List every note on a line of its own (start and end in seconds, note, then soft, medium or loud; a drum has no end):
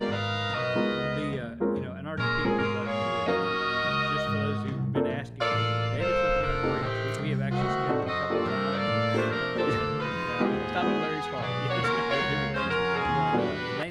0.08 0.49 G#1 medium
0.08 0.52 D#4 loud
0.08 0.52 A#4 loud
0.08 0.52 B4 medium
0.08 0.52 F5 loud
0.50 0.75 B1 medium
0.50 1.35 A#4 medium
0.54 1.36 B3 medium
0.54 0.94 F#4 medium
0.54 1.36 D#5 medium
0.75 1.30 G#3 medium
0.75 1.30 B3 medium
0.75 1.30 D#4 medium
0.75 1.30 F4 medium
0.75 1.30 A#4 medium
0.75 muted upright bass stroke soft
0.91 1.32 C#2 medium
1.33 1.74 D#2 medium
1.60 1.74 G#3 medium
1.60 1.74 C4 medium
1.60 1.74 C#4 medium
1.60 1.74 F4 medium
1.60 1.74 A#4 medium
1.76 2.16 F#2 medium
2.17 2.58 A#2 medium
2.17 2.44 G#3 medium
2.17 2.43 C#4 medium
2.17 2.43 F4 medium
2.17 2.43 A#4 medium
2.44 2.60 F3 medium
2.44 2.58 G#3 medium
2.44 2.60 A#3 medium
2.44 2.58 C4 soft
2.44 2.58 C#4 soft
2.44 2.58 C#4 medium
2.44 2.58 F4 soft
2.44 2.60 G#4 medium
2.44 2.58 A#4 medium
2.59 3.00 G#2 medium
2.59 2.84 G#3 medium
2.59 2.85 C#4 medium
2.59 2.84 F4 medium
2.59 2.84 A#4 medium
2.85 3.28 A#3 medium
2.85 3.27 F4 medium
2.85 3.28 G#4 medium
2.85 3.28 C#5 loud
3.01 3.42 F2 medium
3.27 3.81 F#3 medium
3.27 3.81 C#4 medium
3.27 4.22 C#4 medium
3.27 3.82 D#4 medium
3.27 4.91 F#4 medium
3.27 4.91 A#4 loud
3.27 3.82 A#4 medium
3.27 4.91 D#5 loud
3.27 3.82 F5 medium
3.43 3.84 D#2 medium
3.85 4.25 C#2 medium
4.26 4.67 G#1 medium
4.68 4.84 C2 medium
4.82 4.95 G#1 medium
4.95 5.09 F#1 medium
4.95 5.09 A#3 medium
4.95 5.09 C4 medium
4.95 5.09 D4 medium
4.95 5.09 F4 medium
4.95 5.10 A4 medium
5.10 5.51 A#1 medium
5.40 5.92 A#3 loud
5.40 5.92 F4 loud
5.40 5.92 A4 medium
5.40 5.92 D5 loud
5.52 5.93 A1 medium
5.94 6.34 G1 medium
5.99 6.39 A#3 medium
5.99 6.39 F4 medium
5.99 6.39 A4 medium
5.99 6.39 C5 medium
6.36 6.76 F1 medium
6.42 6.81 F3 medium
6.42 6.81 D4 medium
6.42 6.81 A4 medium
6.42 6.81 A#4 medium
6.63 6.76 A3 medium
6.63 6.76 C4 medium
6.63 6.77 D#4 medium
6.63 6.77 G4 medium
6.63 6.77 A4 medium
6.77 7.18 A1 medium
6.82 7.22 D#3 medium
6.82 7.22 A3 medium
6.82 7.22 C4 medium
6.82 7.22 G4 medium
7.18 7.60 C2 medium
7.50 8.01 D#3 medium
7.50 8.01 A3 medium
7.50 8.01 C4 medium
7.50 8.01 F#4 medium
7.61 7.76 D2 medium
7.74 7.88 C2 medium
7.89 8.02 A1 medium
7.89 8.02 C4 medium
7.89 8.02 D4 medium
7.89 8.02 D#4 medium
7.89 8.02 F#4 medium
7.89 8.02 A4 medium
8.02 8.43 F#2 medium
8.06 8.30 C4 medium
8.06 8.30 F#4 medium
8.06 8.30 A4 medium
8.06 8.30 D#5 medium
8.30 8.43 A#3 medium
8.30 8.46 C4 medium
8.30 8.44 D4 medium
8.30 8.44 F4 medium
8.30 8.46 F#4 medium
8.30 8.44 G4 medium
8.30 8.44 A4 medium
8.30 8.47 A4 medium
8.30 8.46 D5 medium
8.45 8.86 G2 medium
8.45 8.73 F3 medium
8.45 8.73 A3 medium
8.45 8.73 D4 medium
8.45 8.73 A#4 medium
8.73 9.15 A#3 medium
8.73 9.15 F4 medium
8.73 9.15 A4 medium
8.73 9.15 D5 medium
8.87 9.27 A2 medium
9.14 9.29 A3 medium
9.14 9.27 A#3 medium
9.14 9.27 D4 medium
9.14 9.29 D4 medium
9.14 9.28 F4 medium
9.14 9.29 F4 medium
9.14 9.28 G4 medium
9.14 9.28 A4 medium
9.14 9.29 C5 medium
9.29 9.69 F2 medium
9.29 9.55 F3 medium
9.29 9.55 A3 medium
9.29 9.55 D4 medium
9.29 9.55 A#4 medium
9.55 9.69 A#3 medium
9.55 9.69 D4 medium
9.55 9.69 F4 medium
9.55 9.69 G4 medium
9.55 9.96 A4 medium
9.55 9.69 C5 medium
9.59 9.97 F3 medium
9.59 9.97 A#3 medium
9.59 9.97 D4 medium
9.70 10.11 D2 medium
10.00 10.41 G#3 medium
10.00 10.41 D#4 medium
10.00 10.41 F4 medium
10.00 10.41 B4 loud
10.12 10.26 F2 medium
10.26 10.40 D#2 medium
10.40 10.54 B1 medium
10.40 10.98 F3 medium
10.40 10.53 G#3 medium
10.40 10.53 B3 medium
10.40 11.40 B3 medium
10.40 10.53 D#4 medium
10.40 10.98 D#4 medium
10.40 10.54 F4 medium
10.40 10.54 G4 medium
10.40 11.40 G#4 medium
10.54 10.95 D#2 medium
10.82 10.95 G#3 medium
10.82 10.95 B3 medium
10.82 10.95 D4 medium
10.82 10.96 E4 medium
10.82 10.96 F#4 medium
10.96 11.37 E2 medium
11.38 11.78 B1 medium
11.38 11.67 B3 medium
11.38 11.67 F#4 medium
11.42 11.67 G#4 medium
11.42 11.67 D5 medium
11.69 11.82 A#3 medium
11.69 11.81 D4 medium
11.69 11.81 F#4 medium
11.69 11.81 C#5 medium
11.79 12.20 D#2 medium
11.83 12.07 F#3 medium
11.83 12.07 C#4 medium
11.83 12.07 F4 medium
11.83 12.07 A#4 loud
12.10 12.48 A#3 medium
12.10 12.48 F4 medium
12.10 12.48 F#4 medium
12.10 12.48 C#5 loud
12.21 12.62 C#2 medium
12.54 12.65 G#3 medium
12.54 12.65 C#4 medium
12.54 12.66 F4 medium
12.54 12.66 C5 medium
12.63 13.04 F2 medium
12.69 12.94 F#3 medium
12.69 12.94 C#4 medium
12.69 12.94 F4 medium
12.69 12.94 A#4 medium
12.96 13.35 F#3 medium
12.96 13.35 C#4 medium
12.96 13.35 F4 medium
12.96 13.35 G#4 medium
13.05 13.46 D#2 loud
13.33 13.46 G3 medium
13.33 13.46 A3 medium
13.33 13.46 B3 medium
13.33 13.47 D4 medium
13.33 13.47 F#4 medium
13.37 13.77 G3 medium
13.37 13.77 D4 medium
13.37 13.77 F#4 medium
13.37 13.77 B4 loud
13.47 13.73 E2 medium
13.74 13.83 D3 medium
13.74 13.83 F#4 medium
13.74 13.83 G4 loud
13.74 muted upright bass stroke soft
13.79 13.83 B3 medium